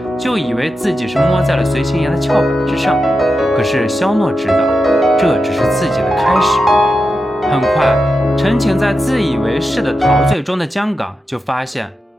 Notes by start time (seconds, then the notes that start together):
Already playing: B1 B3 D#4 F#4 B4 D#5
0.04 B3 D#4 F#4
0.43 B3 D#4 F#4
0.80 B3 D#4 F#4
1.16 C#2 C#5 E5
1.57 G#3 C#4 E4
1.94 G#3 C#4 E4
2.29 G#3 C#4 E4 B4 D#5
2.68 G#3 C#4 E4
2.84 D#5 F#5
3.03 G#3 C#4 E4 C#5 E5
3.19 B4 D#5
3.38 G#2 G#4 C#5
3.77 G#3 C#4 E4
4.14 G#3 C#4 E4
4.48 G#3 C#4 E4 C#5 E5
4.68 A#4 C#5
4.84 G#3 C#4 E4 B4 D#5
5.02 D#5 F#5
5.20 G#3 C#4 E4 C#5 E5
5.58 C2 C5 D#5
5.91 E5
5.97 G#3 D#4 F#4
6.02 F#5
6.11 G#5
6.18 A#5
6.26 C6 C#6
6.34 G#3 D#4 F#4 D#6
6.43 C#6
6.50 C6
6.59 A#5
6.67 G#3 D#4 F#4 D#5 G#5
7.07 G#3 D#4 F#4
7.42 G#3 D#4 F#4 D#5 F#5
7.63 C5 D#5
7.82 C#2 C#5 E5
8.20 G#3 C#4 E4
8.60 G#3 C#4 E4
8.96 G#3 C#4 E4
9.32 G#3 C#4 E4
9.68 G#3 C#4 E4
10.01 C#2 C#5 F#5